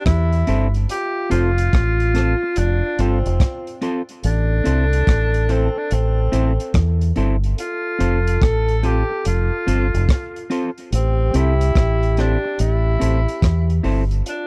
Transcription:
Already playing: G4
0.05 E2 E4, kick, cross-stick, closed hi-hat
0.33 closed hi-hat
0.47 G1 C4 E4 A4 C5, closed hi-hat
0.74 closed hi-hat
0.89 F4 G4, closed hi-hat
1.30 F1 C4 F4 A4 C5, closed hi-hat
1.58 closed hi-hat
1.73 A1, kick, cross-stick, closed hi-hat
2.00 closed hi-hat
2.14 C4 F4 A4 C5, cross-stick, closed hi-hat
2.43 muted clean electric guitar stroke
2.56 F1 D4, closed hi-hat
2.99 G1 C4 F4 A4 C5, closed hi-hat
3.26 F1, closed hi-hat
3.40 kick, cross-stick, closed hi-hat
3.67 closed hi-hat
3.81 C4 F4 A4 C5, closed hi-hat
4.09 closed hi-hat
4.24 A1 D4 A4, closed hi-hat
4.64 C2 C4 E4 A4 C5, closed hi-hat
4.93 closed hi-hat
5.07 A1, kick, cross-stick, closed hi-hat
5.34 closed hi-hat
5.49 C4 E4 A4 C5, closed hi-hat
5.76 D4, muted clean electric guitar stroke
5.91 A1 C4, closed hi-hat
6.32 A1 C4 E4 A4 C5, closed hi-hat
6.60 closed hi-hat
6.74 E2, kick, cross-stick, closed hi-hat
7.01 closed hi-hat
7.16 G1 C4 E4 A4 C5, closed hi-hat
7.44 closed hi-hat
7.58 F4 A4, closed hi-hat
7.99 F1 C4 F4 A4 C5, closed hi-hat
8.27 closed hi-hat
8.42 A1 A4, kick, cross-stick, closed hi-hat
8.68 closed hi-hat
8.83 C4 F4 G4 A4 C5, closed hi-hat
9.10 muted clean electric guitar stroke
9.25 F1 F4, closed hi-hat
9.67 G1 C4 F4 A4 C5, closed hi-hat
9.94 F1, closed hi-hat
10.09 kick, cross-stick, closed hi-hat
10.36 closed hi-hat
10.50 C4 F4 A4 C5, closed hi-hat
10.78 closed hi-hat
10.92 A1 C4 G4, closed hi-hat
11.34 C2 C4 E4 A4 C5, closed hi-hat
11.61 closed hi-hat
11.75 A1, kick, cross-stick, closed hi-hat
12.03 closed hi-hat
12.17 C4 D4 E4 A4 C5, cross-stick, closed hi-hat
12.44 muted clean electric guitar stroke
12.59 A1 E4, closed hi-hat
12.99 A1 C4 E4 A4 C5, closed hi-hat
13.28 closed hi-hat
13.42 E2, kick, cross-stick, closed hi-hat
13.70 closed hi-hat
13.83 G1 C4 E4 A4 C5, open hi-hat
14.11 closed hi-hat
14.26 D4 F4, closed hi-hat

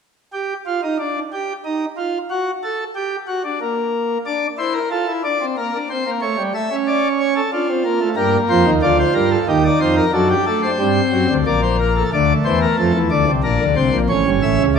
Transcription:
0.33 G4
0.67 F4
0.83 D#4
0.99 D4
1.33 G4
1.65 D#4
1.97 F4
2.30 F#4
2.63 A4
2.95 G4
3.27 F#4
3.44 D4
3.61 A#3
4.26 D4 D5
4.58 E4 C5
4.74 A#4
4.91 F4 A4
5.08 E4
5.24 D4 D5
5.41 C4
5.57 A#3 A#4
5.74 D4
5.90 C4 C5
6.06 A#3
6.22 A3 C#5
6.38 G3
6.54 A3 E5
6.70 C#4
6.87 D5
7.19 C#5
7.36 A4
7.53 D4 F4
7.69 C4
7.84 A#3
8.00 A3
8.16 G2 G3 A#3 A#4
8.50 F2 F3 C5
8.66 D#2 D#3
8.82 D2 D3 F4 D5
8.99 C5
9.15 G2 G3 A#4
9.31 A4
9.48 D#2 D#3 D#4 G4
9.64 D5
9.80 F2 F3 C5
9.96 A#4
10.13 F#2 F#3 D4 A4
10.30 G4
10.46 A3 A4
10.63 C5
10.79 G2 G3 C4
11.12 F#2 F#3
11.30 D2 D3
11.46 A#1 A#2 A#3 D5
11.62 C5
11.80 A#4
11.96 A4
12.13 D2 D3 A3 D5
12.45 E2 E3 C5
12.62 A#4
12.78 F2 F3 A4
12.94 E2 E3
13.10 D2 D3 D5
13.27 C2 C3
13.43 A#1 A#2 D4 A#4
13.60 D2 D3
13.76 C2 C3 C5
13.92 A#1 A#2
14.09 A1 A2 C#4 C#5
14.26 G1 G2
14.42 A1 A2 E5
14.59 C#2 C#3
14.75 A3

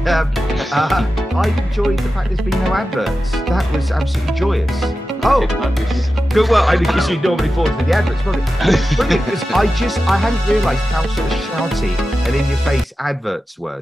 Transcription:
Already playing: F#1
0.09 C#4, cajon slap
0.23 cajon slap
0.36 A3 C#4 E4 F#4 A4, cajon bass, cajon slap
0.49 A3 B3 C#4 E4 F#4 A4, cajon slap
0.63 muted clean electric guitar stroke, cajon slap
0.76 C#4, cajon slap
0.90 A1 A3 C#4 E4 F#4 A4, cajon bass
1.04 cajon slap
1.17 A3 C#4 E4 F#4 A4, muted clean electric guitar stroke, cajon slap
1.30 E2 B3, cajon slap
1.44 cajon bass, cajon slap
1.58 F#1 C#4, cajon slap
1.71 muted clean electric guitar stroke, cajon slap
1.85 C#4, cajon slap
1.98 B3, cajon bass
2.12 cajon slap
2.25 muted clean electric guitar stroke, cajon slap
2.39 A3, cajon slap
2.52 A3 C#4 E4 F#4 A4, cajon bass, cajon slap
2.66 A3 B3 C#4 E4 F#4 A4, cajon slap
2.80 muted clean electric guitar stroke, cajon slap
2.93 C#4, cajon slap
3.06 E1 G#3 B3 E4 G#4 B4, cajon bass
3.20 cajon slap
3.33 G#3 B3 E4 G#4 B4, muted clean electric guitar stroke, cajon slap
3.47 B1 B3, cajon slap
3.60 cajon bass, cajon slap
3.74 C#2 C#4, cajon slap
3.87 muted clean electric guitar stroke, cajon slap
4.01 C#4, cajon slap
4.15 muted clean electric guitar stroke, cajon bass
4.28 E4, cajon slap
4.41 C#4, cajon slap
4.55 cajon slap
4.68 G#3 B3 E4 G#4 B4, cajon bass, cajon slap
4.82 G#3 B3 E4 G#4 B4, cajon slap
4.96 muted clean electric guitar stroke, cajon slap
5.09 C#4, cajon slap
5.22 E1 G#3 B3 E4 G#4 B4, cajon bass
5.36 cajon slap
5.49 G#3 B3 E4 G#4 B4, muted clean electric guitar stroke, cajon slap
5.63 B1 C#4, cajon slap
5.77 cajon bass, cajon slap
5.90 C#2 B3, cajon slap
6.03 muted clean electric guitar stroke, cajon slap
6.17 C#4, cajon slap
6.31 B3, cajon bass
6.44 cajon slap
6.57 muted clean electric guitar stroke, cajon slap
6.71 B3, cajon slap
6.84 G#3 B3 E4 G#4 B4, cajon bass, cajon slap
6.98 G#3 B3 C#4 E4 G#4 D5, cajon slap
7.12 muted clean electric guitar stroke, cajon slap
7.25 B3, cajon slap
7.38 A1 A3 C#4 E4 F#4 A4 C#5 F#5 A5 E6, cajon bass
7.53 cajon slap
7.65 A3 C#4 E4 F#4 A4, muted clean electric guitar stroke, cajon slap
7.79 E2 B3, cajon slap
7.93 cajon bass, cajon slap
8.06 F#1 C#4, cajon slap
8.20 muted clean electric guitar stroke, cajon slap
8.34 C#4, cajon slap
8.47 muted clean electric guitar stroke, cajon bass
8.60 E4, cajon slap
8.74 C#4, cajon slap
8.88 cajon slap
9.00 A3 C#4 E4 F#4 A4, cajon bass, cajon slap
9.14 A3 B3 C#4 E4 F#4 A4, cajon slap
9.28 muted clean electric guitar stroke, cajon slap
9.42 C#4, cajon slap
9.55 A1 A3 C#4 E4 F#4 A4, cajon bass
9.69 cajon slap
9.82 A3 C#4 E4 F#4 A4, muted clean electric guitar stroke, cajon slap
9.96 E2 B3, cajon slap
10.09 cajon bass, cajon slap
10.23 F#1 C#4, cajon slap
10.36 muted clean electric guitar stroke, cajon slap
10.50 C#4, cajon slap
10.63 B3, cajon bass
10.77 cajon slap
10.90 muted clean electric guitar stroke, cajon slap
11.04 A3, cajon slap
11.17 A3 C#4 E4 F#4 A4, cajon bass, cajon slap
11.30 A3 B3 C#4 E4 F#4 A4, cajon slap
11.45 muted clean electric guitar stroke, cajon slap
11.58 C#4, cajon slap
11.71 E1 G#3 B3 E4 G#4 B4 E5 G#5, cajon bass
11.85 cajon slap
11.98 G#3 B3 E4 G#4 C#5, muted clean electric guitar stroke, cajon slap
12.12 B1 B3, cajon slap
12.25 cajon bass, cajon slap
12.39 C#2 C#4, cajon slap
12.52 muted clean electric guitar stroke, cajon slap
12.66 C#4, cajon slap
12.79 muted clean electric guitar stroke, cajon bass

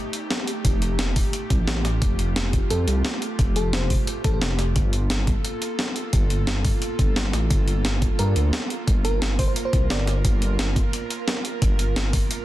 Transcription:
Already playing: A3 D#4 G4
0.13 closed hi-hat
0.31 snare, closed hi-hat
0.47 closed hi-hat
0.65 F1, kick, closed hi-hat
0.82 closed hi-hat
0.99 snare, closed hi-hat
1.16 F4, kick, open hi-hat
1.33 closed hi-hat
1.50 C2, kick, closed hi-hat
1.59 A1
1.68 snare, closed hi-hat
1.85 snare, closed hi-hat
2.02 F1, kick, closed hi-hat
2.19 closed hi-hat
2.36 snare, closed hi-hat
2.53 kick, closed hi-hat
2.70 F2 A4, closed hi-hat
2.87 C2, closed hi-hat
3.05 snare, closed hi-hat
3.22 closed hi-hat
3.39 F1, kick, closed hi-hat
3.56 A4, closed hi-hat
3.73 C5, snare, closed hi-hat
3.90 kick, open hi-hat
4.07 closed hi-hat
4.24 A1 A4, kick, closed hi-hat
4.33 A4
4.42 F1, snare, closed hi-hat
4.59 snare, closed hi-hat
4.76 G1 A#3 F4 A4, kick, closed hi-hat
4.93 closed hi-hat
5.10 snare, closed hi-hat
5.27 kick, closed hi-hat
5.45 closed hi-hat
5.62 closed hi-hat
5.79 snare, closed hi-hat
5.96 closed hi-hat
6.13 G1, kick, closed hi-hat
6.30 closed hi-hat
6.47 snare, closed hi-hat
6.65 kick, open hi-hat
6.82 closed hi-hat
6.99 G1, kick, closed hi-hat
7.16 snare, closed hi-hat
7.33 A1, snare, closed hi-hat
7.50 G1, kick, closed hi-hat
7.68 closed hi-hat
7.85 snare, closed hi-hat
8.02 kick, closed hi-hat
8.19 G2 A#4, closed hi-hat
8.36 D2, closed hi-hat
8.53 snare, closed hi-hat
8.70 closed hi-hat
8.88 G1 A#4, kick, closed hi-hat
9.05 A#4, closed hi-hat
9.22 snare, closed hi-hat
9.39 C5, kick, open hi-hat
9.48 C5
9.56 closed hi-hat
9.65 C5
9.73 C2, kick, closed hi-hat
9.90 G1 D5, snare, closed hi-hat
10.07 snare, closed hi-hat
10.24 G1, kick, closed hi-hat
10.42 closed hi-hat
10.59 snare, closed hi-hat
10.76 kick, closed hi-hat
10.93 closed hi-hat
11.10 closed hi-hat
11.28 snare, closed hi-hat
11.45 closed hi-hat
11.62 G1, kick, closed hi-hat
11.79 closed hi-hat
11.96 snare, closed hi-hat
12.13 kick, open hi-hat
12.31 closed hi-hat

